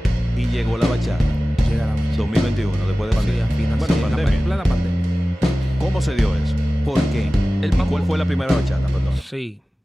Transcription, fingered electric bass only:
X:1
M:4/4
L:1/8
Q:1/4=78
K:Bblyd
V:1 name="Fingered electric bass" clef=bass
B,,,2 B,,, D,, D,,2 G,,,2 | B,,, D,, D,,2 F,,2 C,,2 | D,,2 D,, G,, F,,2 C,,2 |]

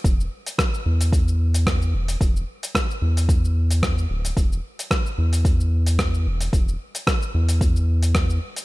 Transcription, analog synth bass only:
X:1
M:4/4
L:1/8
Q:"Swing 16ths" 1/4=111
K:Dmix
V:1 name="Analog synth bass" clef=bass
E,,, z2 E,,4 E,,, | E,,, z2 E,,4 D,,, | E,,, z2 E,,4 E,,, | E,,, z2 E,,4 z |]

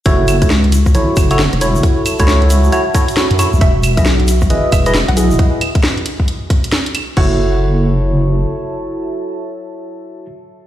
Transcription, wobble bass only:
X:1
M:4/4
L:1/16
Q:"Swing 16ths" 1/4=135
K:F#dor
V:1 name="Wobble bass" clef=bass
F,,,3 C,,4- C,, A,,, z F,,,3 E,,,2 F,,, | z3 C,,4- C,, z4 z F,,2 C,, | E,,,3 B,,,4- B,,, G,,, z E,,,3 B,,,2 E,,, | z16 |
F,,,12 z4 | z16 |]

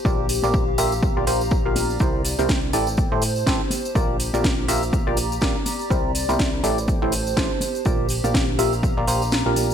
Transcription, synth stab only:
X:1
M:4/4
L:1/16
Q:"Swing 16ths" 1/4=123
K:Gdor
V:1 name="Synth stab"
[FGBd]2 z [FGBd]2 z [FGBe] z2 [FGBd] [FGBc] z2 [FGBf]3 | [EGBc]2 z [EGBc]2 z [EGAd] z2 [EGAc] z2 [EGAc] z3 | [FGBd]2 z [FGBd]2 z [FGBe] z2 [FGBd] z2 [FGBd] z3 | [EGBc]2 z [EGBc]2 z [EGAd] z2 [EGAc] z2 [EGAc] z3 |
[FGBd]2 z [FGBd]2 z [FGBe] z2 [FGBd] [FGBc] z2 [FGBf]3 |]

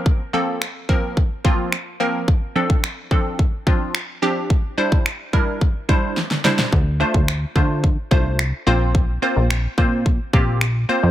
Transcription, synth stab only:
X:1
M:4/4
L:1/8
Q:1/4=108
K:Bblyd
V:1 name="Synth stab"
[F,B,CB] [F,B,CA] z [F,B,CB] z [F,B,CF] z [F,B,CB] | z [F,CDA] z [F,CDA] z [F,CDF] z [F,CDG] | z [G,DEc] z [G,DEB] z [G,DEc] z [G,DEc] | z [A,DFc] z [A,DFc] z [A,DFc] z [B,CFc]- |
[B,CFc] [B,CFc] z [B,CFc] z [B,CFG] z [B,CFc] |]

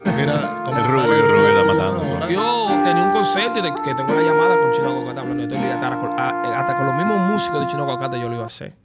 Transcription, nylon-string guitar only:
X:1
M:4/4
L:1/8
Q:"Swing" 1/4=83
K:Bb
V:1 name="Nylon-string guitar"
[F,,C,E,A,EF] [E,A,EF] [E,EF]2 [F,,C,E,EF]2 [E,A,EF] [E,A,EF] | [B,,F,B,DF]2 [F,B,DF]2 [B,,F,B,DF]2 [F,B,DF] [B,DF] | [B,,F,B,DF]8 |]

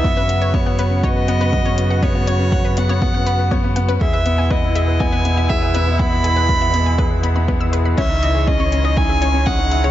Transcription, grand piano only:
X:1
M:4/4
L:1/16
Q:1/4=121
K:E
V:1 name="Grand piano"
B, C F B B, B, B, C F B B, B, B, C F B | B, B, B, C F B B, B, B, C F B B, B, B, C | G B B, B, B, E G B B, B, B, E G B B, B, | B, E G B B, B, B, E G B B, B, B, E G B |
C D E G C C C D E G C C C D E G |]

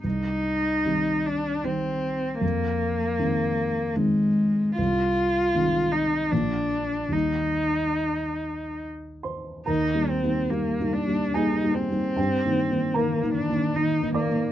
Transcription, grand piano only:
X:1
M:3/4
L:1/8
Q:1/4=75
K:Fdor
V:1 name="Grand piano"
z6 | z6 | [K:Eb] z6 | z4 z [cc'] |
[Bb]4 [Aa]2 | [Gg]2 [Bb]3 [dd'] |]
V:2 name="Grand piano"
C,,2 [E,G,C]2 [E,G,C]2 | F,,2 [E,A,C]2 [E,A,C]2 | [K:Eb] C,,2 [E,A,C]2 [B,,,F,B,F]2 | [E,,G,B,E]6 |
(3E,, [G,B,E] [G,B,E] (3[G,B,E] [G,B,E] [G,B,E] (3[G,B,E] [G,B,E] [G,B,E] | (3G,, [E,B,E] [E,B,E] (3[E,B,E] [E,B,E] [E,B,E] (3[E,B,E] [E,B,E] [E,B,E] |]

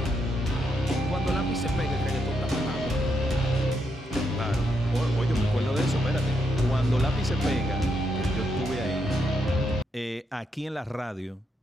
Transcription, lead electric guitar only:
X:1
M:4/4
L:1/16
Q:1/4=73
K:Cm
V:1 name="Lead electric guitar"
z4 g6 f e3 c2- | c2 z12 z2 | z4 g6 f e3 c2 |]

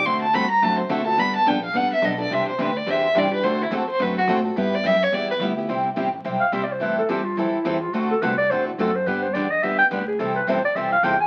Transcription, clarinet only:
X:1
M:4/4
L:1/8
Q:"Swing" 1/4=213
K:G
V:1 name="Clarinet"
z8 | z8 | z8 | z8 |
z8 | [K:C] z4 z f (3e d c | B A G F E3 F | ^F A B d c E A c |
B c d _e =e g B _A | A B c d e f g _a |]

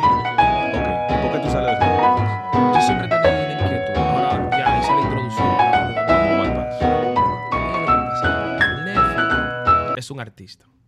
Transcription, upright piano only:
X:1
M:4/4
L:1/8
Q:"Swing" 1/4=168
K:E
V:1 name="Upright piano"
b f g6 | z f g [^ab]4 g | f e c4 z2 | z f g [^ab]4 g |
f e e2 z4 | b2 c' c' e'2 f'2 | g'2 e' f' f'2 e'2 |]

